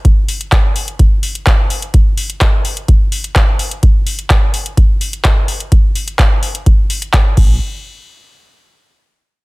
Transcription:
0.05 kick, closed hi-hat
0.29 open hi-hat
0.41 closed hi-hat
0.52 kick, clap, closed hi-hat
0.76 open hi-hat
0.88 closed hi-hat
0.99 kick, closed hi-hat
1.23 open hi-hat
1.35 closed hi-hat
1.47 kick, clap, closed hi-hat
1.70 open hi-hat
1.82 closed hi-hat
1.94 kick, closed hi-hat
2.17 open hi-hat
2.30 closed hi-hat
2.41 kick, clap, closed hi-hat
2.65 open hi-hat
2.77 closed hi-hat
2.88 kick, closed hi-hat
3.12 open hi-hat
3.24 closed hi-hat
3.36 kick, clap, closed hi-hat
3.59 open hi-hat
3.71 closed hi-hat
3.83 kick, closed hi-hat
4.07 open hi-hat
4.19 closed hi-hat
4.30 kick, clap, closed hi-hat
4.54 open hi-hat
4.66 closed hi-hat
4.77 kick, closed hi-hat
5.01 open hi-hat
5.13 closed hi-hat
5.25 kick, clap, closed hi-hat
5.48 open hi-hat
5.60 closed hi-hat
5.72 kick, closed hi-hat
5.95 open hi-hat
6.08 closed hi-hat
6.19 kick, clap, closed hi-hat
6.43 open hi-hat
6.55 closed hi-hat
6.66 kick, closed hi-hat
6.90 open hi-hat
7.02 closed hi-hat
7.14 kick, clap, closed hi-hat
7.37 A#1, kick, crash

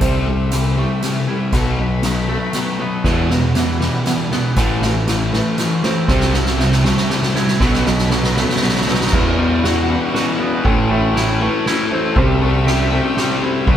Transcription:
Already playing: A3 C4 A4
0.01 C2 C3 G3 C4 C5 E5 G5, kick, snare, closed hi-hat
0.27 C3 G3
0.51 C3 E3 G3 E5, snare, closed hi-hat
0.77 C3 G3 A3
1.02 C3 E3 G3, snare, closed hi-hat
1.28 C3 G3 E4
1.52 B1 B2 F#3 B3 F#4 D#5 B5, kick, snare, closed hi-hat
1.78 B2 F#3 D#5
2.03 B2 D#3 F#3, snare, closed hi-hat
2.28 B2 F#3 A3 A4
2.53 B2 D#3 F#3, snare, closed hi-hat
2.79 B2 F#3 B3 B4
3.04 E2 B2 E3 E4 G4 B4 F#5, kick, snare, crash
3.30 E2 B2, snare
3.55 E2 B2 E3 E5, snare, closed hi-hat
3.80 E2 B2 G3, snare
4.06 E2 B2 E3, snare, closed hi-hat
4.31 E2 B2 B3, snare
4.55 A1 A2 E3 A3 C4 E4 A4, kick, snare, closed hi-hat
4.82 A2 E3 E5, snare
5.07 A2 E3, snare, closed hi-hat
5.33 A2 E3 A3 B4, snare
5.58 A2 E3, snare, closed hi-hat
5.83 A2 E3 C4 C5, snare
6.08 C2 C3 G3 C4 C5 E5 G5, kick, snare
6.20 snare
6.33 C3 G3, snare
6.46 snare
6.59 C3 E3 G3 E5, snare
6.72 snare
6.84 C3 G3 A3, snare
6.97 snare
7.10 C3 E3 G3, snare
7.22 snare
7.35 C3 G3 E4, snare
7.48 snare
7.60 B1 B2 F#3 B3 F#4 D#5 B5, kick, snare
7.73 snare
7.85 B2 F#3 D#5, snare
7.98 snare
8.10 B2 F#3, snare
8.23 snare
8.36 B2 F#3 A3 A4, snare
8.49 snare
8.56 snare
8.62 B2 F#3, snare
8.68 snare
8.75 snare
8.81 snare
8.87 B2 F#3 D#4 B4, snare
8.94 snare
9.00 snare
9.07 F#5, snare
9.11 E2 B2 E3 E4 B4, kick, crash
9.38 E2 B2 E3 G3
9.63 E2 B2 E3 F#4 E5, snare, ride
9.89 E2 B2 E3 G3
10.14 E2 B2 E3 F#4, snare, ride
10.39 E2 B2 E3 B3
10.64 A1 A2 E3 A3 C4 A4, kick, ride
10.90 A2 E3 A3 E5
11.15 A2 E3 A3 E4, snare, ride
11.40 A2 E3 A3 B4
11.66 A2 E3 A3 E4, snare, ride
11.91 A2 E3 A3 C4 C5
12.16 C2 C3 G3 C4 C5 E5 G5, kick, ride
12.42 C3 G3 A3 C4
12.67 C3 G3 C4 G4 E5, snare, ride
12.92 C3 G3 A3 C4
13.17 C3 G3 C4 G4, snare, ride
13.41 C3 G3 C4 E4
13.66 B1 B2 F#3 B3 F#4 D#5 B5, kick, ride

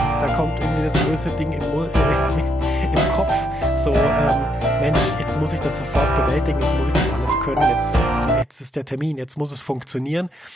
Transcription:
Already playing: A#1 A#2 D3 F3 A#3 C4 D4 A#4 C5 D5 G5
0.27 A#1 A#2 D3 A#4 C5 D5 F5, closed hi-hat
0.60 A#1 A#2 D3 F3 C4 D4 A#4 C5 F5, closed hi-hat
0.94 A#2 D3 F3 C4 D4 A#4, kick, snare, closed hi-hat
1.27 F1 A#2 D3 A#4 C5 D5, closed hi-hat
1.60 G1 A#2 D3 F3 C4 D4 A#4 C5 D5, closed hi-hat
1.94 C2 C3 E3 G3 D4 E4 G4 C5 D5, kick, closed hi-hat
2.28 C2 C3 E3 E4 C5 D5, closed hi-hat
2.61 C2 C3 E3 G3 D4 E4 G4 C5 D5, closed hi-hat
2.95 C3 E3 G3 D4 E4 G4 E5, snare, closed hi-hat
3.27 G1 C3 E3 E4 C5 D5 G5, closed hi-hat
3.61 C2 C3 E3 D4 E4 G4 C5 D5 E5, closed hi-hat
3.92 A#1 A#2 D3 F3 A#3 C4 D4 A#4 C5 D#5, kick, closed hi-hat
3.96 D5 E5
4.28 A#1 A#2 D3 A#4 C5 D5 G5, closed hi-hat
4.61 A#1 A#2 D3 F3 C4 D4 A#4 C5 D5 E5, closed hi-hat
4.93 A#2 D3 F3 C4 D4 A#4 D5 F5, kick, snare, closed hi-hat
5.28 F1 A#2 D3 A#4 C5 F5, closed hi-hat
5.61 G1 A#2 D3 F3 C4 D4 A#4 C5 D5, closed hi-hat
5.94 C2 C3 E3 G3 C4 D4 E4 G4 C5 D5, kick, closed hi-hat
6.27 C2 C3 E3 E4 C5 D5, closed hi-hat
6.61 C2 C3 E3 G3 D4 E4 G4 C5 D5, closed hi-hat
6.94 C3 E3 G3 D4 E4 G4, kick, snare, closed hi-hat
7.25 G1 C3 E3 E4 C5 E5 B5
7.29 C6, closed hi-hat
7.57 C3 E3 E4 C5 F#5
7.61 A1 D4 E4 G4 D5 G5, closed hi-hat
7.93 A#1 A#2 D3 F3 A#3 C4 D4 A#4 C5, kick, closed hi-hat
8.26 A#1 A#2 D3 D4 A#4 C5 E5, closed hi-hat

